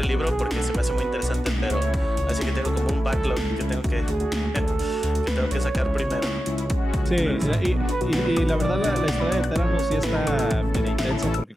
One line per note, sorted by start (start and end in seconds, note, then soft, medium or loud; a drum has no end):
0.03 0.20 B1 loud
0.03 0.29 B3 medium
0.03 0.29 D4 medium
0.03 0.29 F#4 loud
0.03 kick loud
0.03 closed hi-hat medium
0.27 0.44 B1 loud
0.27 0.50 G#4 medium
0.27 closed hi-hat medium
0.39 0.64 B3 medium
0.39 0.65 D4 medium
0.39 0.64 F#4 medium
0.39 closed hi-hat soft
0.51 0.68 B1 medium
0.51 0.76 A4 loud
0.51 snare loud
0.51 closed hi-hat medium
0.74 1.00 B1 loud
0.74 0.92 B3 medium
0.74 0.92 D4 medium
0.74 0.92 F#4 medium
0.74 1.46 B4 loud
0.74 kick loud
0.74 closed hi-hat medium
0.87 closed hi-hat medium
0.98 1.41 B3 medium
0.98 1.41 D4 medium
0.98 1.41 F#4 medium
0.98 closed hi-hat medium
1.22 1.39 B1 loud
1.22 closed hi-hat medium
1.34 closed hi-hat soft
1.46 1.63 B1 loud
1.46 snare loud
1.46 closed hi-hat medium
1.58 1.70 B3 medium
1.58 1.70 D4 medium
1.58 1.70 F#4 medium
1.70 2.03 C#2 medium
1.70 2.18 A3 medium
1.70 2.18 C#4 medium
1.70 2.18 E4 medium
1.70 1.92 C#5 loud
1.70 closed hi-hat medium
1.82 closed hi-hat medium
1.94 2.67 C#5 loud
1.94 kick loud
1.94 closed hi-hat medium
2.17 2.34 C#2 loud
2.17 closed hi-hat medium
2.29 2.55 A3 medium
2.29 2.55 C#4 medium
2.29 2.55 E4 medium
2.29 closed hi-hat soft
2.41 2.58 C#2 loud
2.41 snare loud
2.41 closed hi-hat medium
2.65 2.90 C#2 loud
2.65 2.82 A3 medium
2.65 2.82 C#4 medium
2.65 2.82 F#4 medium
2.65 3.12 A4 loud
2.65 closed hi-hat medium
2.77 closed hi-hat medium
2.89 3.31 A3 medium
2.89 3.31 C#4 medium
2.89 3.31 E4 medium
2.89 kick medium
2.89 closed hi-hat medium
3.13 3.29 C#2 medium
3.13 3.57 A4 medium
3.13 kick medium
3.13 closed hi-hat medium
3.25 closed hi-hat soft
3.37 3.53 C#2 loud
3.37 snare loud
3.37 closed hi-hat medium
3.49 3.74 A3 medium
3.49 3.74 C#4 medium
3.49 3.74 E4 medium
3.60 3.77 C#2 medium
3.60 closed hi-hat medium
3.72 closed hi-hat medium
3.84 4.01 D2 loud
3.84 4.10 A3 medium
3.84 4.10 D4 medium
3.84 4.10 F#4 loud
3.84 kick loud
3.84 closed hi-hat medium
4.08 4.25 D2 loud
4.08 4.53 G#4 medium
4.08 closed hi-hat medium
4.20 4.46 A3 medium
4.20 4.45 D4 medium
4.20 4.45 F#4 medium
4.20 closed hi-hat soft
4.32 4.48 D2 loud
4.32 snare loud
4.32 closed hi-hat medium
4.56 4.81 D2 medium
4.56 4.73 A3 medium
4.56 4.73 D4 medium
4.56 4.73 G#4 medium
4.56 5.29 A4 loud
4.56 kick loud
4.56 closed hi-hat medium
4.68 closed hi-hat medium
4.79 5.22 A3 medium
4.79 5.22 D4 medium
4.79 5.22 F#4 medium
4.79 closed hi-hat medium
5.03 5.20 D2 loud
5.03 closed hi-hat medium
5.15 closed hi-hat soft
5.27 5.44 D2 loud
5.27 5.53 B4 loud
5.27 snare loud
5.27 closed hi-hat medium
5.39 5.65 A3 medium
5.39 5.65 D4 medium
5.39 5.65 F#4 medium
5.51 5.68 B1 medium
5.51 7.42 C#5 loud
5.51 closed hi-hat medium
5.63 closed hi-hat medium
5.75 5.91 C#2 loud
5.75 6.00 G#3 medium
5.75 6.00 C#4 medium
5.75 6.00 E4 medium
5.75 kick loud
5.75 closed hi-hat medium
5.98 6.15 C#2 loud
5.98 closed hi-hat medium
6.10 6.36 G#3 medium
6.10 6.36 C#4 medium
6.10 6.36 E4 medium
6.10 closed hi-hat soft
6.22 6.39 C#2 loud
6.22 snare loud
6.22 closed hi-hat medium
6.46 6.71 C#2 loud
6.46 6.63 G#3 medium
6.46 6.63 C#4 medium
6.46 6.63 E4 medium
6.46 closed hi-hat medium
6.58 closed hi-hat medium
6.70 7.12 G#3 medium
6.70 7.12 C#4 medium
6.70 7.12 F#4 loud
6.70 kick medium
6.70 closed hi-hat medium
6.94 7.10 C#2 loud
6.94 kick medium
6.94 closed hi-hat medium
7.06 closed hi-hat soft
7.18 7.34 C#2 loud
7.18 closed hi-hat medium
7.18 high tom medium
7.29 7.55 G#3 medium
7.29 7.55 C#4 medium
7.29 7.55 E4 loud
7.41 7.58 A1 medium
7.41 closed hi-hat medium
7.41 mid tom medium
7.53 closed hi-hat medium
7.53 floor tom medium
7.65 7.82 B1 loud
7.65 9.54 D3 medium
7.65 9.54 F#3 medium
7.65 7.72 F#3 medium
7.65 9.54 B3 medium
7.65 7.91 B3 medium
7.65 7.91 D4 medium
7.65 9.54 F#4 medium
7.65 7.91 F#4 loud
7.65 kick loud
7.65 closed hi-hat medium
7.77 7.84 B3 medium
7.89 7.96 D4 medium
7.89 8.00 B4 medium
7.89 closed hi-hat medium
8.01 8.09 B1 medium
8.01 8.26 B3 medium
8.01 8.26 D4 medium
8.01 8.08 F#4 medium
8.01 8.26 F#4 medium
8.01 closed hi-hat soft
8.13 8.29 B1 loud
8.13 8.57 B4 loud
8.13 8.20 F#5 medium
8.13 snare loud
8.13 closed hi-hat medium
8.25 8.31 B5 medium
8.37 8.53 B1 loud
8.37 8.62 B3 medium
8.37 8.62 D4 medium
8.37 8.62 F#4 medium
8.37 8.43 D6 loud
8.37 kick loud
8.37 closed hi-hat medium
8.49 8.55 F#6 medium
8.49 closed hi-hat medium
8.60 8.77 B1 loud
8.60 8.67 F#3 medium
8.60 9.52 D5 loud
8.60 closed hi-hat medium
8.72 9.06 B3 medium
8.72 9.06 D4 medium
8.72 9.06 F#4 medium
8.84 9.01 B1 medium
8.84 8.91 D4 medium
8.84 closed hi-hat medium
8.96 9.03 F#4 medium
8.96 closed hi-hat soft
9.08 9.25 B1 loud
9.08 9.15 F#5 loud
9.08 snare loud
9.08 closed hi-hat medium
9.20 9.45 B3 medium
9.20 9.45 D4 medium
9.20 9.45 F#4 loud
9.20 9.27 B5 medium
9.32 9.49 B1 loud
9.32 9.39 D6 medium
9.32 closed hi-hat medium
9.44 9.50 F#6 loud
9.44 closed hi-hat medium
9.55 9.72 A1 loud
9.55 11.44 C#3 medium
9.55 9.62 E3 medium
9.55 11.44 E3 medium
9.55 11.44 A3 medium
9.55 9.81 C#4 medium
9.55 9.81 E4 medium
9.55 11.44 E4 medium
9.55 9.81 A4 medium
9.55 10.05 C#5 loud
9.55 kick loud
9.55 closed hi-hat medium
9.68 9.74 A3 medium
9.79 9.86 C#4 medium
9.79 closed hi-hat medium
9.91 10.00 A1 medium
9.91 10.17 C#4 medium
9.91 9.98 E4 medium
9.91 10.17 E4 medium
9.91 10.17 A4 medium
9.91 closed hi-hat soft
10.03 10.20 A1 loud
10.03 10.26 B4 loud
10.03 10.10 E5 medium
10.03 snare loud
10.03 closed hi-hat medium
10.15 10.22 A5 medium
10.27 10.44 A1 loud
10.27 10.53 C#4 medium
10.27 10.53 E4 medium
10.27 11.18 A4 medium
10.27 10.53 A4 medium
10.27 10.34 C#6 loud
10.27 closed hi-hat medium
10.39 10.46 E6 medium
10.39 closed hi-hat medium
10.51 10.68 A1 loud
10.51 10.58 E3 medium
10.51 kick medium
10.51 closed hi-hat medium
10.63 10.97 C#4 medium
10.63 10.97 E4 medium
10.63 10.97 A4 medium
10.74 10.91 A1 loud
10.74 10.81 C#4 medium
10.74 kick medium
10.74 closed hi-hat medium
10.86 10.93 E4 medium
10.86 closed hi-hat soft
10.98 11.15 A1 medium
10.98 11.05 E5 loud
10.98 snare loud
10.98 closed hi-hat medium
11.11 11.36 C#4 medium
11.11 11.36 E4 medium
11.11 11.36 A4 loud
11.11 11.17 A5 medium
11.22 11.39 A1 loud
11.22 11.29 C#6 medium
11.22 closed hi-hat medium
11.34 11.41 E6 loud
11.34 closed hi-hat medium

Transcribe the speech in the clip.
el libro porque se me hace muy interesante, pero así que tengo como un backlog que tengo que, que tengo que sacar primero. Sí, Y, la verdad la, historia de Terano sí está media intensa porque